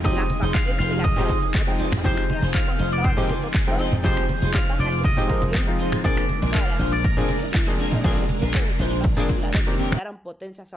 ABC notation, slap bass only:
X:1
M:4/4
L:1/16
Q:1/4=120
K:Bbmix
V:1 name="Slap bass" clef=bass
F,,, z2 F,,, z2 F,,,3 z6 F,, | F,,, z2 F,,, z2 F,,,3 z6 F,, | F,,, z2 F,,, z2 F,,,3 z2 F,,, z4 | B,,, z2 B,,, z2 B,,,3 z6 B,, |
B,,, z2 B,,, z2 B,,,3 z6 C, |]